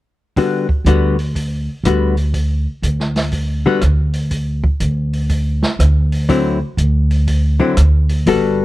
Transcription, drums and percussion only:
0.36 kick, open hi-hat
0.69 kick
0.86 closed hi-hat
1.19 open hi-hat
1.35 kick, open hi-hat
1.85 cross-stick, closed hi-hat
2.17 open hi-hat
2.34 kick, open hi-hat
2.83 closed hi-hat
3.00 snare
3.16 snare, open hi-hat
3.32 kick, open hi-hat
3.81 cross-stick, closed hi-hat
4.13 open hi-hat
4.31 kick, open hi-hat
4.64 kick
4.80 closed hi-hat
5.13 open hi-hat
5.29 kick, open hi-hat
5.62 snare
5.80 cross-stick, closed hi-hat
6.12 open hi-hat
6.29 kick, open hi-hat
6.78 closed hi-hat
7.11 open hi-hat
7.27 kick, open hi-hat
7.77 cross-stick, closed hi-hat
8.09 open hi-hat
8.26 kick, open hi-hat

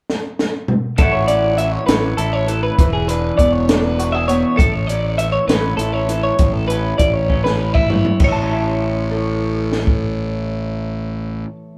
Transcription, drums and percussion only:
0.10 snare
0.39 snare
0.68 mid tom
0.98 kick, closed hi-hat
1.28 closed hi-hat
1.58 closed hi-hat
1.89 snare, closed hi-hat
2.18 closed hi-hat
2.48 closed hi-hat
2.79 kick, closed hi-hat
3.09 closed hi-hat
3.39 kick, closed hi-hat
3.69 snare, closed hi-hat
4.00 closed hi-hat
4.29 closed hi-hat
4.59 kick, closed hi-hat
4.89 closed hi-hat
5.19 closed hi-hat
5.49 snare, closed hi-hat
5.79 closed hi-hat
6.09 closed hi-hat
6.39 kick, closed hi-hat
6.70 closed hi-hat
6.99 kick, closed hi-hat
7.30 kick
7.46 snare
7.75 kick
7.90 floor tom
8.05 floor tom
8.20 kick, crash
9.72 snare
9.87 kick

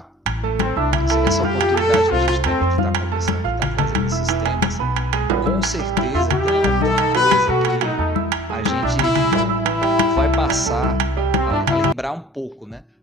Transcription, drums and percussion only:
0.26 high conga, high timbale
0.43 high conga
0.59 high conga, high timbale
0.76 high conga
0.93 high conga, low conga, high timbale
1.10 high conga, high timbale
1.27 high conga, high timbale
1.44 high conga
1.60 high conga, high timbale
1.77 high conga, high timbale
1.94 high conga, high timbale
2.11 high conga
2.28 high conga, high timbale
2.44 high conga, high timbale
2.62 high conga
2.78 high conga
2.95 high conga, high timbale
3.12 high conga
3.28 high conga, high timbale
3.46 high conga
3.62 high conga, low conga, high timbale
3.79 high conga, low conga, high timbale
3.95 high conga, high timbale
4.29 high conga, high timbale
4.46 high conga, high timbale
4.62 high conga, high timbale
4.80 high conga
4.96 high conga, high timbale
5.13 high conga, high timbale
5.30 high conga, low timbale
5.47 high conga
5.63 high timbale
5.80 high conga
5.97 high conga, high timbale
6.15 high conga
6.31 high conga, low conga, high timbale
6.47 high conga, high timbale
6.64 high conga, high timbale
6.81 high conga
6.98 high conga, high timbale
7.15 high conga, high timbale
7.31 high conga, high timbale
7.49 high conga
7.65 high conga, high timbale
7.81 high conga, high timbale
7.99 high conga
8.16 high conga
8.32 high conga, high timbale
8.50 high conga
8.65 high conga, high timbale
8.83 high conga
8.99 high conga, low conga, high timbale
9.16 high conga, low conga, high timbale
9.32 high conga, high timbale, low timbale
9.66 high conga, high timbale
9.83 high conga, high timbale
9.99 high conga, high timbale
10.16 high conga
10.33 high conga, high timbale
10.50 high conga, high timbale
10.67 high conga
10.84 high conga
11.00 high conga, high timbale
11.17 high conga
11.34 high conga, high timbale
11.51 high conga
11.67 high conga, low conga, high timbale
11.84 high conga, low conga, high timbale

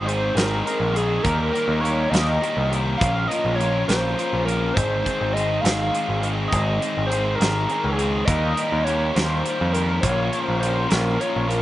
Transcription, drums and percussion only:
0.09 closed hi-hat
0.37 snare, closed hi-hat
0.67 closed hi-hat
0.96 closed hi-hat
1.25 kick, closed hi-hat
1.55 closed hi-hat
1.85 closed hi-hat
2.14 snare, closed hi-hat
2.43 closed hi-hat
2.73 closed hi-hat
3.01 kick, closed hi-hat
3.31 closed hi-hat
3.61 closed hi-hat
3.89 snare, closed hi-hat
4.19 closed hi-hat
4.48 closed hi-hat
4.77 kick, closed hi-hat
5.06 kick, closed hi-hat
5.37 closed hi-hat
5.65 snare, closed hi-hat
5.94 closed hi-hat
6.23 closed hi-hat
6.53 kick, closed hi-hat
6.82 closed hi-hat
7.12 closed hi-hat
7.41 snare, closed hi-hat
7.69 closed hi-hat
7.99 closed hi-hat
8.28 kick, closed hi-hat
8.57 closed hi-hat
8.87 closed hi-hat
9.16 snare, closed hi-hat
9.46 closed hi-hat
9.74 closed hi-hat
10.03 kick, closed hi-hat
10.33 closed hi-hat
10.63 closed hi-hat
10.91 snare, closed hi-hat
11.21 closed hi-hat
11.50 closed hi-hat

